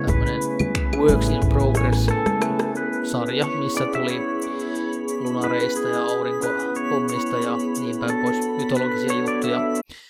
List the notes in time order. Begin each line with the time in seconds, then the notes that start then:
Already playing: C#3 B3 E4 G#4 B4 C#5
0.06 A1 A3 B3 C#4 E4 G#4 B4 G#5, kick, high bongo, low conga, cabasa
0.10 B4
0.27 cabasa
0.42 cabasa
0.59 high bongo, high conga, low conga, cabasa, claves
0.75 finger snap, kick, cabasa
0.93 high bongo, claves
1.07 A1 A3 C#4 E4 G#4 B4, high conga, cabasa
1.24 A3 C#4 E4 G#5, cabasa
1.28 B4
1.42 A1, kick, high bongo, cabasa
1.60 cabasa
1.75 C#5, cross-stick, high bongo, cabasa
1.93 cross-stick, cabasa
2.08 A4, cross-stick, cabasa
2.26 cross-stick, high bongo, high conga, cabasa
2.41 A3 C#4 E4 G#4 B4, cross-stick, cabasa, claves
2.59 cross-stick, high bongo, cabasa
2.73 B3 C#4 E4 G#4 B4 B5, cabasa
2.78 B4
2.93 cabasa
3.09 cabasa
3.26 cabasa
3.42 C#5, cabasa
3.74 B3 C#4 E4 G#4 B4 D5, cabasa
3.90 B3 C#4 E4 G#4, cabasa
3.95 B4 E5
4.08 C#5, cabasa
4.42 cabasa
4.60 cabasa
4.75 cabasa
4.93 cabasa
5.08 cabasa
5.26 cabasa
5.39 B3 C#4 E4 G#4, cabasa
5.44 B4
5.60 cabasa
5.75 G#4, cabasa
5.93 cabasa
6.08 cabasa
6.40 B3 C#4 E4 G#4 B4, cabasa
6.57 B3 C#4 E4 G#4, cabasa
6.61 B4
6.75 C#5, cabasa
7.08 C#5, cabasa
7.26 cabasa
7.42 cabasa
7.59 cabasa
7.75 cabasa
7.93 cabasa
8.06 B3 D4 F#4 A4, cabasa
8.10 C#5
8.26 cabasa
8.42 cabasa
8.60 cabasa
8.75 B4, cabasa
9.07 B3 D4 F#4 A4 C#5, cabasa
9.24 B3 D4 F#4 A4 D5, cabasa
9.28 C#5
9.42 E5, cabasa
9.75 cabasa